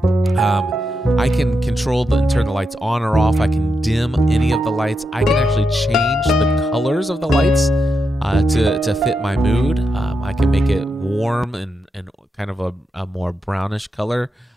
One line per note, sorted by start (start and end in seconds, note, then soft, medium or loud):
0.03 0.35 F#2 medium
0.03 1.04 F#3 soft
0.38 0.70 G#5 medium
0.72 1.04 E5 medium
1.05 2.05 B1 medium
1.05 2.06 B3 medium
2.08 2.41 C#2 medium
2.08 3.11 C#4 medium
3.13 4.13 D#2 medium
3.13 4.14 D#3 soft
4.16 4.49 D#2 medium
4.16 5.18 D#3 medium
4.52 5.17 A#5 medium
5.21 6.21 G#1 medium
5.21 6.22 G#3 soft
5.27 5.78 D#5 medium
5.78 5.94 C#5 medium
5.94 6.28 F5 medium
6.25 6.57 D#2 medium
6.25 7.26 D#3 medium
6.25 7.32 D#5 medium
7.29 8.28 C#2 medium
7.29 8.29 C#3 medium
7.29 8.04 C#5 medium
8.33 8.65 D#2 medium
8.33 9.33 D#3 medium
8.67 8.99 D#5 medium
9.02 9.34 F5 medium
9.36 10.35 B1 medium
9.36 10.36 B2 medium
10.38 10.71 C#2 medium
10.38 11.40 C#3 medium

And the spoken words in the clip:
um, I can control the, and turn the lights on or off. I can dim any of the lights. I can actually change the colors of the lights uh, to to fit my mood. Um, I can make it warm and and kind of a, a more brownish color.